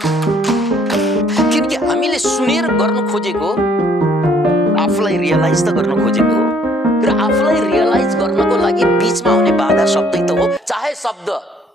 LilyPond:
<<
  \new Staff \with { instrumentName = "Grand piano" } { \time 4/4 \key c \phrygian \tempo 4 = 68 << { r1 | r1 | r16 c''8 f'16 g'8 aes'8 bes'8 des''8 ees''8. des''16 | } \\ { r16 g'8 c'16 d'8 ees'8 f'8 aes'8 bes'8. aes'16 | g'8. f'16 d'4 c'8. c'16 ees'4 | c'16 des'16 ees'16 des'16 c'16 des'16 ees'16 f'16 g'8 f'16 ees'16 des'4 | } >> }
  \new Staff \with { instrumentName = "Grand piano" } { \clef bass \time 4/4 \key c \phrygian ees16 g16 bes16 aes16 g16 aes16 bes16 c'16 d'8 c'16 bes16 aes4 | g16 f16 ees16 d16 f16 aes16 g16 f16 ees16 f16 g16 aes16 bes8 c'16 bes16 | aes4 g4 f8 aes8 g8 f8 | }
>>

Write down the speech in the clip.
किनकि हामीले सुनेर गर्नु खोजेको आफूलाई रियलाइज त गर्न खोजेको हो र आफूलाई रियलाइज गर्नको लागि बिचमा आउने बाधा शब्दै त हो चाहे शब्द